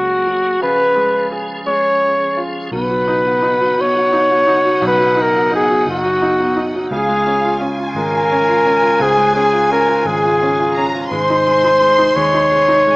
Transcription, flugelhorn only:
Already playing: F#4
0.63 B4
1.67 C#5
2.74 B4
3.81 C#5
4.87 B4
5.22 A#4
5.56 G#4
5.92 F#4
6.95 G#4
7.98 A#4
9.02 G#4
9.36 G#4
9.72 A#4
10.07 G#4
11.11 C5
12.16 C#5

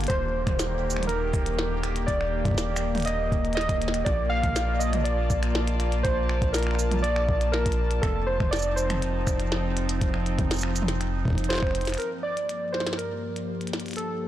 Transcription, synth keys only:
0.08 C5
1.07 A#4
2.07 D5
3.05 D#5
3.55 D#5
4.05 D5
4.29 F5
4.79 D#5
5.04 D5
6.03 C5
6.53 A#4
7.02 D5
7.52 A#4
8.02 A4
8.27 C5
8.51 D5
8.76 C5
11.49 C5
11.98 A#4
12.23 D5
12.72 C5
12.97 A#4
13.97 A4

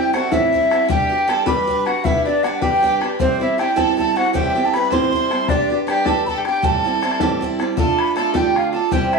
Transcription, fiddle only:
Already playing: G4
0.15 F#4
0.33 E4
0.90 G4
1.28 A4
1.46 B4
1.87 F#4
2.05 E4
2.26 D4
2.63 G4
3.20 C4
3.41 E4
3.59 G4
3.77 A4
3.99 A4
4.18 F#4
4.36 G4
4.75 B4
4.93 C5
5.49 D4
5.89 G4
6.07 A4
6.28 A4
6.38 G4
6.46 G4
6.63 A4
7.77 A4
8.16 A4
8.34 G4
8.56 F4
8.73 A4
8.92 G4
9.13 E4

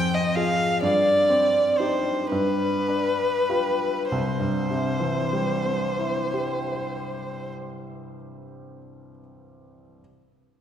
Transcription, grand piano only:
Already playing: F2 C4
0.36 F4 G#4
0.82 G2
1.30 C4
1.80 D#4 G4
2.32 G2
2.88 D4
3.50 F4 G4
4.12 C2
4.40 G2
4.70 C3
5.00 E3
5.33 G3
5.65 C4
5.99 E4
6.34 G4
6.72 C5

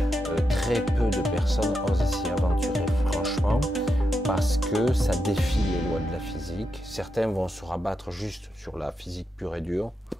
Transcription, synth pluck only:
0.00 B3
0.13 D4
0.25 D5
0.38 B3
0.50 D4
0.63 B4
0.75 B3
0.88 D4
1.00 G4
1.13 B3
1.25 D4
1.38 D4
1.50 B3
1.63 D4
1.75 D5
1.87 B3
2.00 D4
2.12 B4
2.25 B3
2.37 D4
2.50 G4
2.62 B3
2.75 D4
2.88 D4
3.00 B3
3.13 D4
3.25 D5
3.37 B3
3.50 D4
3.63 B4
3.75 B3
3.88 D4
4.00 G4
4.13 B3
4.25 D4
4.37 D4
4.50 B3
4.63 B4
4.75 G4
4.87 D4
5.00 B3
5.13 B3
5.25 G4
5.38 C4

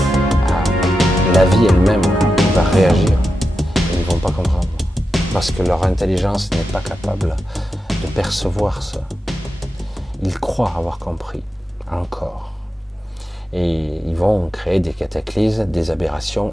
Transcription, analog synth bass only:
0.14 C#2
0.31 F#1
0.48 F#1
0.66 F#1
0.83 F#2
1.00 F#1
1.17 F#1
1.35 F#1
1.52 F#2
1.69 G#1
1.86 G#1
2.04 G#2
2.21 G#1
2.38 G#2
2.55 G#1
2.73 G#1
2.90 G#1
3.07 D#1
3.24 D#1
3.42 D#1
3.59 D#2
3.76 D#1
3.94 D#1
4.11 D#1
4.28 D#2
4.45 D#1
4.62 D#1
4.79 D#1
4.97 D#1
5.14 D#1
5.31 A#1
5.48 D#1
5.66 D#1
5.83 G#1
6.00 G#1
6.17 G#1
6.35 G#2
6.52 G#1
6.69 G#1
6.87 G#1
7.04 G#2
7.21 G#1
7.38 G#1
7.55 G#1
7.73 G#1
7.90 G#1
8.07 D#2
8.24 G#1
8.42 G#1
8.59 C#2
8.76 C#2
8.93 C#2
9.11 G#1
9.28 C#2
9.45 C#2
9.62 C#2
9.80 G#1
9.97 C#2
10.14 C#2
10.31 C#2
10.49 C#2
10.66 C#2
10.83 G#1
11.00 C#2
11.17 C#2
11.35 F#1
11.52 F#1
11.69 F#1
11.86 F#2
12.04 F#1
12.21 F#1
12.38 F#1
12.55 F#2
12.72 C#2
12.90 C#2
13.07 F#1
13.24 F#1
13.41 F#1
13.59 F#1
13.76 F#1
13.93 F#1

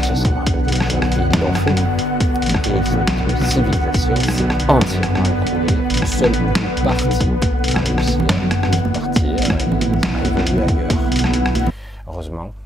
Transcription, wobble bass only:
Already playing: B1
0.47 B1
1.34 F#2
2.42 A1
3.07 B1
3.94 B1
4.81 F#2
5.90 A1
6.77 B1
7.42 B1
8.29 F#2
9.38 A1
10.03 B1
10.90 B1

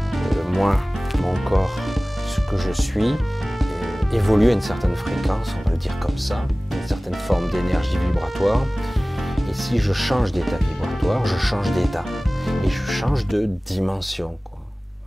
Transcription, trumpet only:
Already playing: E4
0.14 D4
0.54 E4
0.74 F4
0.96 G4
1.15 A4
1.37 A#4
1.56 C5
1.79 D5
3.02 C5
3.21 A#4
3.44 A4
4.03 G4
4.67 F4
4.86 A#4
5.28 A4
7.12 E5
7.32 D5
7.53 C5
8.15 A#4
8.78 A4
8.98 G4
9.39 A4
10.42 A#4
10.62 A4
10.83 G4
11.44 F4
12.06 D5
12.25 C5
12.67 C5

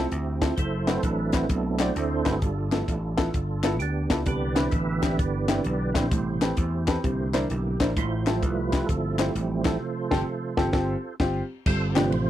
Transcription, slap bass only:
0.12 D2
0.58 F#1
1.04 A1
1.50 B1
1.96 D2
2.26 G1
2.43 G1
2.88 A1
3.34 G1
3.81 D2
4.11 C#2
4.27 C2
4.72 A1
5.19 G1
5.66 B1
5.96 A#1
6.12 A1
6.57 E2
7.04 C2
7.51 B1
7.80 A#1
7.97 A1
8.43 C2
8.89 G1
9.35 A1
10.12 G1
10.57 G1
10.74 G1
11.20 G1
11.66 G1
12.13 A1

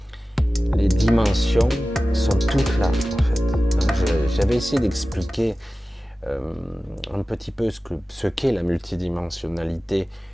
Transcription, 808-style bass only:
0.38 A#1
0.73 A#1
1.96 C2
2.31 A#1
2.66 A#1
3.19 A#1
3.54 A#1
4.77 C2
5.12 C#2
5.82 A#1

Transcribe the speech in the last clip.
Les dimensions sont toutes là en fait. Hein, j'avais essayé d'expliquer euh, un petit peu ce qu'est la multidimensionnalité